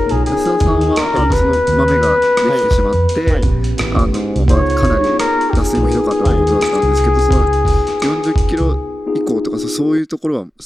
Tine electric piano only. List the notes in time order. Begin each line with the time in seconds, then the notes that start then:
Already playing: B3 D#4 F4 G#4 C#5
0.10 B3 D#4 F4 G#4
0.18 A#4
1.30 B3 C#4 G4 B4
3.43 B3 C#4 G4 B4
3.77 B3 C#4 E4 F#4
3.85 G4
4.48 B3 D#4 F4 G#4
5.04 B3 D#4 F4 G#4
5.75 B3 D#4 F4 A#4
5.83 B4
9.06 B3 D#4 F4 G#4